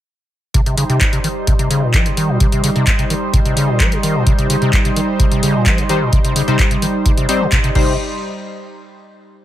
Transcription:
0.54 acid bass C3, analog synth pad G3 D#4 C5, kick, closed hi-hat
0.66 acid bass C3, closed hi-hat
0.77 acid bass C#3, open hi-hat
0.89 acid bass C3, closed hi-hat
1.01 kick, clap, closed hi-hat
1.13 acid bass C3, closed hi-hat
1.24 acid bass D#3, open hi-hat
1.47 acid bass C3, kick, closed hi-hat
1.59 acid bass C3, closed hi-hat
1.70 acid bass C#3, open hi-hat
1.82 acid bass A#2
1.94 acid bass F3, kick, clap, closed hi-hat
2.06 acid bass C3, closed hi-hat
2.17 acid bass D#3, open hi-hat
2.29 acid bass A#2
2.40 acid bass C3, kick, closed hi-hat
2.52 acid bass C3, closed hi-hat
2.64 acid bass C#3, open hi-hat
2.76 acid bass C3, closed hi-hat
2.87 kick, clap, closed hi-hat
2.99 acid bass C3, closed hi-hat
3.10 acid bass D#3, open hi-hat
3.33 acid bass C3, kick, closed hi-hat
3.45 acid bass C3, closed hi-hat
3.56 acid bass C#3, open hi-hat
3.69 acid bass A#2
3.80 acid bass F3, kick, clap, closed hi-hat
3.92 acid bass C3, closed hi-hat
4.03 acid bass D#3, open hi-hat
4.15 acid bass A#2
4.26 acid bass C3, kick, closed hi-hat
4.38 acid bass C3, closed hi-hat
4.50 acid bass C#3, open hi-hat
4.62 acid bass C3, closed hi-hat
4.73 kick, clap, closed hi-hat
4.85 acid bass C3, closed hi-hat
4.96 acid bass D#3, open hi-hat
5.20 acid bass C3, kick, closed hi-hat
5.32 acid bass C3, closed hi-hat
5.43 acid bass C#3, open hi-hat
5.55 acid bass A#2
5.66 acid bass F3, kick, clap, closed hi-hat
5.78 acid bass C3, closed hi-hat
5.89 acid bass D#3, synth stab G3 D#4 C5, open hi-hat
6.01 acid bass A#2
6.12 acid bass C3, kick, closed hi-hat
6.24 acid bass C3, closed hi-hat
6.36 acid bass C#3, open hi-hat
6.48 acid bass C3, synth stab G3 D#4 C5, closed hi-hat
6.59 kick, clap, closed hi-hat
6.71 acid bass C3, closed hi-hat
6.82 acid bass D#3, open hi-hat
7.05 acid bass C3, kick, closed hi-hat
7.17 acid bass C3, closed hi-hat
7.29 synth stab G3 D#4 C5, acid bass C4, open hi-hat
7.41 acid bass C3
7.52 acid bass C3, kick, clap, closed hi-hat
7.64 acid bass C3, closed hi-hat
7.75 acid bass C3, analog synth pad G3 D#4 C5, synth stab G3 D#4 C5, kick, crash

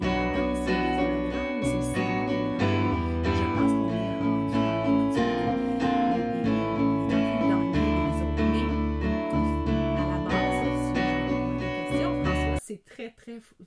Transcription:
0.01 fingered electric bass B1, steel-string acoustic guitar B2 F#3 B3 D4 F#4 C#5
0.33 fingered electric bass B1, steel-string acoustic guitar B3 D4 F#4 C#5
0.66 steel-string acoustic guitar B2 F#3 B3 D4 F#4 C#5
0.98 steel-string acoustic guitar B3 D4 F#4 C#5
1.30 steel-string acoustic guitar B3 D4 F#4 C#5
1.62 fingered electric bass B1, steel-string acoustic guitar B3 D4 F#4 C#5
1.94 fingered electric bass A1, steel-string acoustic guitar B2 F#3 B3 D4 F#4 C#5
2.27 steel-string acoustic guitar B3 D4 F#4 C#5
2.58 fingered electric bass G1, steel-string acoustic guitar G2 D3 E3 G3 B3 E4
2.90 fingered electric bass E2, steel-string acoustic guitar G3 B3 E4
2.95 steel-string acoustic guitar E3
3.23 steel-string acoustic guitar G2 D3 E3 G3 B3 E4
3.54 fingered electric bass A1, steel-string acoustic guitar C#4 E4
3.60 steel-string acoustic guitar A3
3.88 steel-string acoustic guitar E3 A3 C#4 E4
4.19 fingered electric bass A1, steel-string acoustic guitar C#4 E4
4.24 steel-string acoustic guitar A3
4.51 fingered electric bass A1, steel-string acoustic guitar A2 E3 A3 C#4 E4
4.84 steel-string acoustic guitar A3 C#4 E4
5.15 fingered electric bass A#1, steel-string acoustic guitar A#2 D3 A#3 C4 F4
5.47 fingered electric bass A#1, steel-string acoustic guitar C4 F4
5.51 steel-string acoustic guitar A#3
5.80 steel-string acoustic guitar A#2 D3 A#3 C4 F4
6.11 steel-string acoustic guitar A#3 C4 F4
6.43 fingered electric bass A1, steel-string acoustic guitar E3 A3 C#4
6.48 steel-string acoustic guitar E4
6.76 fingered electric bass A1, steel-string acoustic guitar A3 C#4 E4
7.07 fingered electric bass A1, steel-string acoustic guitar A2 E3 A3
7.11 steel-string acoustic guitar C#4 E4
7.41 steel-string acoustic guitar A3 C#4 E4
7.72 fingered electric bass D2, steel-string acoustic guitar D3 F#3 A3 D4 E4
8.04 fingered electric bass D2, steel-string acoustic guitar A3 D4 E4
8.37 steel-string acoustic guitar D3 F#3 A3 D4 E4
8.69 steel-string acoustic guitar A3 D4 E4
9.01 steel-string acoustic guitar F#3 A3 D4 E4
9.32 fingered electric bass D2, steel-string acoustic guitar A3 D4 E4
9.65 fingered electric bass C#2, steel-string acoustic guitar F#3 A3 D4 E4
9.96 steel-string acoustic guitar A3 D4 E4
10.28 fingered electric bass B1, steel-string acoustic guitar B2 F#3 B3 D4 F#4 C#5
10.61 fingered electric bass B1, steel-string acoustic guitar B3 D4 F#4 C#5
10.94 steel-string acoustic guitar B2 F#3 B3 D4 F#4 C#5
11.27 steel-string acoustic guitar B3 D4 F#4 C#5
11.58 steel-string acoustic guitar B3 D4 F#4 C#5
11.90 fingered electric bass B1, steel-string acoustic guitar F#4 C#5
11.94 steel-string acoustic guitar B3 D4
12.22 fingered electric bass D2, steel-string acoustic guitar B2 F#3 B3 D4
12.26 steel-string acoustic guitar F#4 C#5

